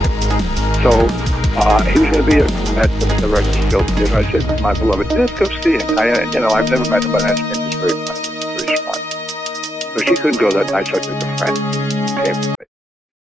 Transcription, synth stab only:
X:1
M:4/4
L:1/16
Q:1/4=172
K:Abm
V:1 name="Synth stab"
z3 [A,EA] z6 z [A,EA]4- [A,EA]- | [A,EA]3 [A,EA] z6 [A,EA] z4 z | z3 [A,EA] z6 z [A,EA] z [A,EA] z2 | z3 [EBe] z6 [EBe] z4 z |
z3 [EBe] z6 z [EBe]4- [EBe]- | [EBe]3 [EBe] z6 [EBe] z4 z | z3 [EBe] z12 | z3 [DAd] z6 [DAd] z4 z |
z3 [DAd] z6 z [DAd]4- [DAd] |]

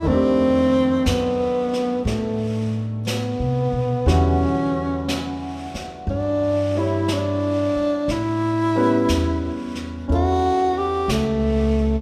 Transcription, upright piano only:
X:1
M:4/4
L:1/8
Q:"Swing" 1/4=60
K:Edor
V:1 name="Upright piano"
[_E,A,DG]8 | [D,E,G,F]4- [D,E,G,F] [G,Ec]3 | z [G,B,CB]3 [CEA]4 |]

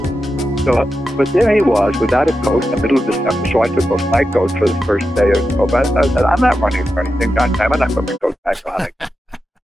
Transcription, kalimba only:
X:1
M:4/4
L:1/16
Q:"Swing 16ths" 1/4=88
K:none
V:1 name="Kalimba"
^C z ^E z C z C z C C z B,2 B, z B | ^C z ^E z C z C z C C z B,2 B, z B | ^C z ^E z D z C z C D z B,2 B, z B |]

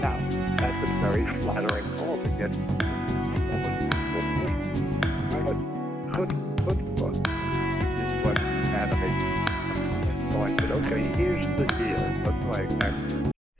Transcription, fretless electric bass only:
X:1
M:4/4
L:1/16
Q:"Swing 16ths" 1/4=108
K:none
V:1 name="Fretless electric bass" clef=bass
^F,,,3 F,,,3 F,,,4- F,,, z4 z | G,,,3 G,,,3 G,,,4- G,,, D,,4- D,, | G,,,3 G,,,3 G,,,2 z8 | ^F,,,3 F,,,3 F,,,4- F,,, ^C,,4- C,, |
^F,,,3 F,,,3 F,,,4- F,,, z ^C,,2 C,,2 | G,,,3 G,,,3 G,,,4- G,,, D,,4- D,, |]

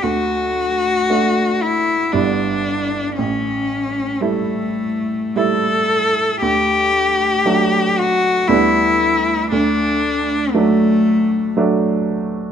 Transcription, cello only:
X:1
M:3/4
L:1/8
Q:1/4=58
K:D
V:1 name="Cello"
F3 E D2 | C2 A,2 A2 | G3 F E2 | D2 A,2 z2 |]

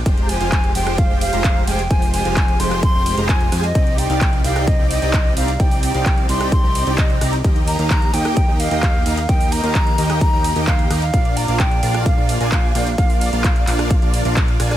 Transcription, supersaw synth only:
X:1
M:4/4
L:1/16
Q:1/4=130
K:Eb
V:1 name="Supersaw synth"
[A,FGcg]3 [A,FGcf]3 [A,FGcg]3 [A,FGcg]2 [A,FGcb]3 [A,FGca] z | [A,FGcg]3 [A,FGcf]3 [A,FGcg]3 [A,FGcg]2 [A,FGcb]3 [A,FGca] z | [CEGdg]3 [CEGdf]3 [CEGdg]3 [CEGdg]2 [CEGdg]3 [CEGdb] z | [CEGdg]3 [CEGdf]3 [CEGdg]3 [CEGdg]2 [CEGdg]3 [CEGdb] z |
[B,EGeg]3 [B,EGef]3 [B,EGeg]3 [B,EGeg]2 [B,EGeg]3 [B,EGeb] z | [B,EGeg]3 [B,EGef]3 [B,EGeg]3 [B,EGeg]2 [B,EGeg]3 [B,EGeb] z | [B,DFdf]3 [B,DFdf]3 [B,DFdf]3 [B,DFdf]2 [B,DFda]3 [B,DFdg] z | [B,DFdf]3 [B,DFdf]3 [B,DFdf]3 [B,DFdf]2 [B,DFdf]3 [B,DFda]2 |]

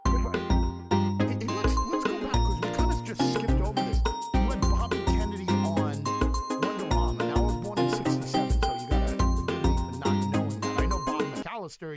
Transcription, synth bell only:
X:1
M:4/4
L:1/16
Q:"Swing 16ths" 1/4=105
K:Fdor
V:1 name="Synth bell"
c' z2 b2 z b2 z2 c' z c'3 z | b z2 b2 z a2 z2 g z b3 z | c' z2 b2 z b2 z2 c' z c'3 z | b z2 b2 z a2 z2 g z g3 z |
c' z2 b2 z b2 z2 c' z c'3 z |]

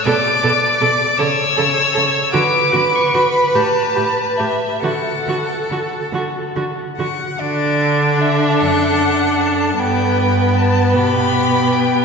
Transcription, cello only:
X:1
M:6/8
L:1/8
Q:3/8=51
K:D
V:1 name="Cello" clef=bass
B,, B,, B,, C, C, C, | D, D, D, A,, A,, A,, | D, D, D, D, D, D, | D,3 F,,3 |
G,,3 B,,3 |]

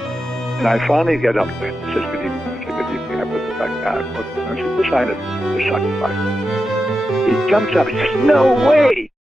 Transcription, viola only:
X:1
M:3/4
L:1/8
Q:1/4=142
K:B
V:1 name="Viola"
D4- D z | [K:Em] E G E D C B, | ^D E F A B2 | G B G F E D |
E F G A B2 | A c A G F E | F A G F E ^D |]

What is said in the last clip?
And I finally get up there. He says, "Good evening." I said, "Good evening." I put the back down. I put the said, "Just sign it to seventy-five." He jumps up. He says, "No way!